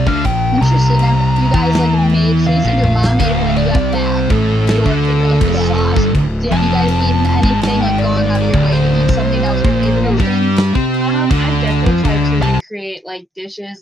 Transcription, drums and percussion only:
0.07 kick
0.25 kick, crash
0.62 crash
0.99 crash
1.36 crash
1.54 kick
1.73 snare, crash
2.10 crash
2.46 high tom
2.65 mid tom
2.84 mid tom
3.04 snare
3.20 kick, splash, crash
3.56 crash
3.75 kick
3.92 crash
4.30 kick, crash
4.67 snare, crash
4.86 kick
5.05 crash
5.41 kick, crash
5.78 crash
5.96 kick
6.15 kick, crash
6.51 crash
6.88 crash
7.25 crash
7.43 kick
7.61 snare, crash
7.98 crash
8.35 crash
8.54 kick
8.72 snare, crash
9.09 kick, crash
9.46 crash
9.65 kick
9.83 crash
10.20 kick, crash
10.56 snare, crash
10.75 kick
10.94 crash
11.30 kick, crash
11.67 snare, crash
11.86 kick
12.05 kick, crash
12.42 crash

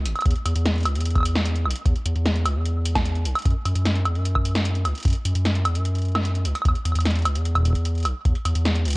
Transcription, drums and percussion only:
0.05 closed hi-hat
0.15 closed hi-hat, high woodblock
0.19 closed hi-hat, high woodblock
0.22 kick, closed hi-hat, high woodblock
0.30 closed hi-hat
0.35 closed hi-hat
0.45 closed hi-hat, high woodblock
0.55 closed hi-hat
0.65 snare, closed hi-hat
0.75 closed hi-hat
0.78 closed hi-hat
0.80 closed hi-hat
0.83 closed hi-hat
0.85 closed hi-hat, high woodblock
0.95 closed hi-hat
1.00 closed hi-hat
1.05 closed hi-hat
1.10 closed hi-hat
1.15 kick, closed hi-hat, high woodblock
1.18 high woodblock
1.20 high woodblock
1.23 closed hi-hat, high woodblock
1.35 snare
1.45 closed hi-hat
1.55 closed hi-hat
1.65 high woodblock
1.70 closed hi-hat
1.75 closed hi-hat
1.85 kick, closed hi-hat
1.95 closed hi-hat
2.05 closed hi-hat
2.15 closed hi-hat
2.25 snare, closed hi-hat
2.35 closed hi-hat
2.45 closed hi-hat, high woodblock
2.65 closed hi-hat
2.85 closed hi-hat
2.95 kick, snare, closed hi-hat, high woodblock
3.05 closed hi-hat
3.15 closed hi-hat
3.25 closed hi-hat
3.35 closed hi-hat, high woodblock
3.39 closed hi-hat
3.42 closed hi-hat
3.45 kick, closed hi-hat
3.65 closed hi-hat, high woodblock
3.75 closed hi-hat
3.85 snare, closed hi-hat
3.95 closed hi-hat
4.05 closed hi-hat, high woodblock
4.15 closed hi-hat
4.25 closed hi-hat
4.35 kick, high woodblock
4.45 closed hi-hat
4.55 snare, closed hi-hat
4.65 closed hi-hat
4.75 closed hi-hat
4.85 closed hi-hat, high woodblock
4.95 closed hi-hat
4.98 closed hi-hat
5.00 closed hi-hat
5.03 kick, closed hi-hat
5.05 closed hi-hat
5.08 closed hi-hat
5.10 closed hi-hat
5.13 closed hi-hat
5.15 closed hi-hat
5.25 closed hi-hat
5.35 closed hi-hat
5.45 snare, closed hi-hat
5.55 closed hi-hat
5.65 closed hi-hat, high woodblock
5.75 closed hi-hat
5.85 closed hi-hat
5.95 closed hi-hat
5.99 closed hi-hat
6.02 closed hi-hat
6.05 closed hi-hat
6.09 closed hi-hat
6.12 snare, closed hi-hat
6.15 closed hi-hat, high woodblock
6.25 closed hi-hat
6.35 closed hi-hat
6.45 closed hi-hat
6.55 closed hi-hat, high woodblock
6.62 kick, closed hi-hat, high woodblock
6.69 high woodblock
6.75 closed hi-hat
6.85 closed hi-hat, high woodblock
6.92 closed hi-hat, high woodblock
6.99 closed hi-hat, high woodblock
7.05 snare, closed hi-hat
7.10 closed hi-hat
7.15 closed hi-hat
7.19 closed hi-hat
7.22 closed hi-hat
7.25 closed hi-hat, high woodblock
7.35 closed hi-hat
7.45 closed hi-hat
7.55 kick, closed hi-hat, high woodblock
7.58 kick
7.60 kick
7.63 kick
7.65 kick, closed hi-hat
7.68 kick
7.70 kick
7.73 kick, closed hi-hat
7.85 closed hi-hat
7.95 closed hi-hat
7.98 closed hi-hat
8.00 closed hi-hat
8.03 closed hi-hat
8.05 closed hi-hat, high woodblock
8.25 kick, closed hi-hat
8.35 closed hi-hat
8.45 closed hi-hat, high woodblock
8.55 closed hi-hat
8.65 snare, closed hi-hat
8.75 closed hi-hat
8.85 closed hi-hat
8.88 closed hi-hat
8.90 closed hi-hat
8.93 closed hi-hat

